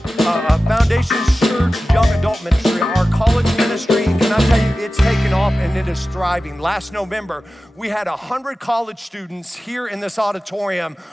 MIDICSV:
0, 0, Header, 1, 6, 480
1, 0, Start_track
1, 0, Tempo, 617920
1, 1584, Time_signature, 4, 2, 24, 8
1, 8195, End_track
2, 0, Start_track
2, 0, Title_t, "Clean electric guitar"
2, 0, Program_c, 0, 27
2, 275, Note_on_c, 0, 75, 81
2, 281, Note_on_c, 0, 67, 72
2, 281, Note_on_c, 0, 69, 68
2, 285, Note_on_c, 0, 60, 61
2, 379, Note_off_c, 0, 60, 0
2, 381, Note_off_c, 0, 67, 0
2, 382, Note_off_c, 0, 75, 0
2, 384, Note_off_c, 0, 69, 0
2, 857, Note_on_c, 0, 60, 89
2, 860, Note_on_c, 0, 67, 91
2, 860, Note_on_c, 0, 69, 89
2, 865, Note_on_c, 0, 75, 95
2, 990, Note_off_c, 0, 75, 0
2, 994, Note_off_c, 0, 67, 0
2, 994, Note_off_c, 0, 69, 0
2, 1011, Note_off_c, 0, 60, 0
2, 1097, Note_on_c, 0, 60, 91
2, 1101, Note_on_c, 0, 69, 104
2, 1102, Note_on_c, 0, 67, 98
2, 1104, Note_on_c, 0, 75, 113
2, 1251, Note_off_c, 0, 60, 0
2, 1254, Note_off_c, 0, 67, 0
2, 1254, Note_off_c, 0, 69, 0
2, 1255, Note_off_c, 0, 75, 0
2, 1471, Note_on_c, 0, 77, 59
2, 1474, Note_on_c, 0, 67, 52
2, 1474, Note_on_c, 0, 69, 61
2, 1477, Note_on_c, 0, 60, 48
2, 1569, Note_off_c, 0, 60, 0
2, 1570, Note_off_c, 0, 77, 0
2, 1572, Note_off_c, 0, 67, 0
2, 1572, Note_off_c, 0, 69, 0
2, 1578, Note_on_c, 0, 60, 72
2, 1582, Note_on_c, 0, 67, 85
2, 1585, Note_on_c, 0, 69, 87
2, 1586, Note_on_c, 0, 75, 94
2, 1804, Note_off_c, 0, 60, 0
2, 1806, Note_off_c, 0, 67, 0
2, 1807, Note_off_c, 0, 69, 0
2, 1808, Note_off_c, 0, 75, 0
2, 2189, Note_on_c, 0, 75, 79
2, 2190, Note_on_c, 0, 69, 81
2, 2193, Note_on_c, 0, 67, 70
2, 2195, Note_on_c, 0, 60, 70
2, 2288, Note_off_c, 0, 60, 0
2, 2289, Note_off_c, 0, 67, 0
2, 2293, Note_off_c, 0, 69, 0
2, 2294, Note_off_c, 0, 75, 0
2, 2785, Note_on_c, 0, 60, 84
2, 2786, Note_on_c, 0, 67, 90
2, 2787, Note_on_c, 0, 69, 93
2, 2791, Note_on_c, 0, 75, 98
2, 2908, Note_off_c, 0, 75, 0
2, 2912, Note_off_c, 0, 69, 0
2, 2915, Note_off_c, 0, 67, 0
2, 2950, Note_off_c, 0, 60, 0
2, 3020, Note_on_c, 0, 60, 79
2, 3022, Note_on_c, 0, 67, 88
2, 3025, Note_on_c, 0, 69, 88
2, 3030, Note_on_c, 0, 75, 89
2, 3245, Note_off_c, 0, 60, 0
2, 3246, Note_off_c, 0, 67, 0
2, 3247, Note_off_c, 0, 69, 0
2, 3250, Note_off_c, 0, 75, 0
2, 3486, Note_on_c, 0, 62, 79
2, 3504, Note_on_c, 0, 67, 72
2, 3514, Note_on_c, 0, 70, 86
2, 3526, Note_on_c, 0, 76, 79
2, 3854, Note_off_c, 0, 62, 0
2, 3857, Note_on_c, 0, 62, 73
2, 3869, Note_off_c, 0, 67, 0
2, 3873, Note_on_c, 0, 67, 81
2, 3880, Note_off_c, 0, 76, 0
2, 3883, Note_off_c, 0, 70, 0
2, 3886, Note_on_c, 0, 70, 86
2, 3895, Note_on_c, 0, 76, 101
2, 6578, Note_off_c, 0, 62, 0
2, 6591, Note_off_c, 0, 67, 0
2, 6605, Note_off_c, 0, 70, 0
2, 6614, Note_off_c, 0, 76, 0
2, 8195, End_track
3, 0, Start_track
3, 0, Title_t, "Picked electric bass"
3, 0, Program_c, 1, 34
3, 386, Note_on_c, 1, 33, 91
3, 559, Note_off_c, 1, 33, 0
3, 624, Note_on_c, 1, 29, 91
3, 798, Note_off_c, 1, 29, 0
3, 1245, Note_on_c, 1, 41, 107
3, 1319, Note_off_c, 1, 41, 0
3, 1476, Note_on_c, 1, 30, 112
3, 1579, Note_off_c, 1, 30, 0
3, 1579, Note_on_c, 1, 29, 109
3, 1755, Note_off_c, 1, 29, 0
3, 2298, Note_on_c, 1, 33, 81
3, 2474, Note_off_c, 1, 33, 0
3, 2542, Note_on_c, 1, 29, 89
3, 2716, Note_off_c, 1, 29, 0
3, 3160, Note_on_c, 1, 41, 105
3, 3236, Note_off_c, 1, 41, 0
3, 3402, Note_on_c, 1, 37, 95
3, 3477, Note_off_c, 1, 37, 0
3, 3504, Note_on_c, 1, 36, 103
3, 3648, Note_off_c, 1, 36, 0
3, 3876, Note_on_c, 1, 36, 105
3, 6556, Note_off_c, 1, 36, 0
3, 8195, End_track
4, 0, Start_track
4, 0, Title_t, "Muted clean electric guitar strokes"
4, 35, Note_on_c, 9, 29, 54
4, 113, Note_off_c, 9, 29, 0
4, 140, Note_on_c, 9, 29, 44
4, 218, Note_off_c, 9, 29, 0
4, 515, Note_on_c, 9, 29, 59
4, 593, Note_off_c, 9, 29, 0
4, 754, Note_on_c, 9, 29, 47
4, 832, Note_off_c, 9, 29, 0
4, 1000, Note_on_c, 9, 29, 51
4, 1077, Note_off_c, 9, 29, 0
4, 1343, Note_on_c, 9, 29, 47
4, 1420, Note_off_c, 9, 29, 0
4, 1952, Note_on_c, 9, 29, 51
4, 2030, Note_off_c, 9, 29, 0
4, 2056, Note_on_c, 9, 29, 46
4, 2134, Note_off_c, 9, 29, 0
4, 2438, Note_on_c, 9, 29, 49
4, 2516, Note_off_c, 9, 29, 0
4, 2679, Note_on_c, 9, 29, 49
4, 2757, Note_off_c, 9, 29, 0
4, 2918, Note_on_c, 9, 29, 45
4, 2995, Note_off_c, 9, 29, 0
4, 3258, Note_on_c, 9, 29, 46
4, 3336, Note_off_c, 9, 29, 0
4, 3391, Note_on_c, 9, 29, 56
4, 3469, Note_off_c, 9, 29, 0
4, 8195, End_track
5, 0, Start_track
5, 0, Title_t, "Muted picked electric bass strokes"
5, 40, Note_on_c, 9, 29, 50
5, 118, Note_off_c, 9, 29, 0
5, 1955, Note_on_c, 9, 29, 52
5, 2033, Note_off_c, 9, 29, 0
5, 8195, End_track
6, 0, Start_track
6, 0, Title_t, "Drums"
6, 44, Note_on_c, 9, 38, 34
6, 122, Note_off_c, 9, 38, 0
6, 143, Note_on_c, 9, 42, 96
6, 151, Note_on_c, 9, 38, 120
6, 221, Note_off_c, 9, 42, 0
6, 228, Note_off_c, 9, 38, 0
6, 385, Note_on_c, 9, 36, 113
6, 385, Note_on_c, 9, 42, 80
6, 463, Note_off_c, 9, 36, 0
6, 463, Note_off_c, 9, 42, 0
6, 620, Note_on_c, 9, 42, 105
6, 624, Note_on_c, 9, 36, 104
6, 697, Note_off_c, 9, 42, 0
6, 701, Note_off_c, 9, 36, 0
6, 859, Note_on_c, 9, 46, 81
6, 867, Note_on_c, 9, 38, 44
6, 937, Note_off_c, 9, 46, 0
6, 945, Note_off_c, 9, 38, 0
6, 994, Note_on_c, 9, 36, 95
6, 1072, Note_off_c, 9, 36, 0
6, 1097, Note_on_c, 9, 42, 83
6, 1105, Note_on_c, 9, 38, 124
6, 1175, Note_off_c, 9, 42, 0
6, 1182, Note_off_c, 9, 38, 0
6, 1338, Note_on_c, 9, 42, 71
6, 1344, Note_on_c, 9, 38, 37
6, 1416, Note_off_c, 9, 42, 0
6, 1421, Note_off_c, 9, 38, 0
6, 1475, Note_on_c, 9, 36, 99
6, 1553, Note_off_c, 9, 36, 0
6, 1573, Note_on_c, 9, 42, 89
6, 1579, Note_on_c, 9, 36, 127
6, 1651, Note_off_c, 9, 42, 0
6, 1657, Note_off_c, 9, 36, 0
6, 1814, Note_on_c, 9, 42, 75
6, 1892, Note_off_c, 9, 42, 0
6, 1953, Note_on_c, 9, 38, 33
6, 1954, Note_on_c, 9, 36, 95
6, 2031, Note_off_c, 9, 38, 0
6, 2032, Note_off_c, 9, 36, 0
6, 2053, Note_on_c, 9, 42, 83
6, 2060, Note_on_c, 9, 38, 127
6, 2131, Note_off_c, 9, 42, 0
6, 2138, Note_off_c, 9, 38, 0
6, 2293, Note_on_c, 9, 42, 88
6, 2371, Note_off_c, 9, 42, 0
6, 2539, Note_on_c, 9, 36, 95
6, 2539, Note_on_c, 9, 38, 64
6, 2616, Note_off_c, 9, 36, 0
6, 2617, Note_off_c, 9, 38, 0
6, 2678, Note_on_c, 9, 38, 67
6, 2756, Note_off_c, 9, 38, 0
6, 2786, Note_on_c, 9, 38, 83
6, 2863, Note_off_c, 9, 38, 0
6, 3027, Note_on_c, 9, 38, 97
6, 3105, Note_off_c, 9, 38, 0
6, 3269, Note_on_c, 9, 38, 113
6, 3347, Note_off_c, 9, 38, 0
6, 3405, Note_on_c, 9, 38, 104
6, 3483, Note_off_c, 9, 38, 0
6, 3503, Note_on_c, 9, 36, 115
6, 3508, Note_on_c, 9, 38, 90
6, 3580, Note_off_c, 9, 36, 0
6, 3586, Note_off_c, 9, 38, 0
6, 3876, Note_on_c, 9, 49, 86
6, 3877, Note_on_c, 9, 36, 112
6, 3954, Note_off_c, 9, 49, 0
6, 3955, Note_off_c, 9, 36, 0
6, 8195, End_track
0, 0, End_of_file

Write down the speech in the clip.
uh, uh, Foundations Church Young Adult Ministry, our college ministry, and can I tell you, it's taken off and it is thriving. Last November, we had 100 college students here in this auditorium